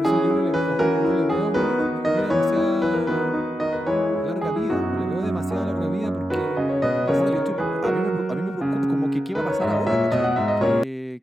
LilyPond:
<<
  \new Staff \with { instrumentName = "Grand piano" } { \time 6/8 \key b \major \tempo 4. = 79 << { gis'4 b'8 ais'4 gis'8 | b'4 dis''16 b'16 cis''4 b'16 ais'16 | b'4 dis''16 b'16 cis''4 gis'16 e'16 | fis'4. r4. |
<fis' b'>8 dis''16 cis''16 <b' dis''>8 <ais' cis''>4 <gis' b'>8 | <fis' ais'>2. | b'16 cis''16 e''16 dis''16 <cis'' e''>8 dis''16 fis''16 e''16 dis''16 <ais' cis''>8 | } \\ { <cis' e'>4. <cis' fis'>4. | <b fis'>4. <b e'>4. | <b fis'>4. <gis e'>4. | <b dis'>4. <ais cis'>4. |
r2. | r2. | r2. | } >> }
  \new Staff \with { instrumentName = "Grand piano" } { \clef bass \time 6/8 \key b \major e8 e'8 e8 e8 e'8 e8 | dis8 dis'8 dis8 e8 e'8 e8 | dis8 dis'8 dis8 e8 e'8 e8 | fis,8 fis8 fis,8 fis,8 fis8 fis,8 |
dis8 cis8 b,8 cis8 dis8 e8 | fis4. cis4. | dis8 gis,8 ais,8 b,8 gis,8 ais,8 | }
>>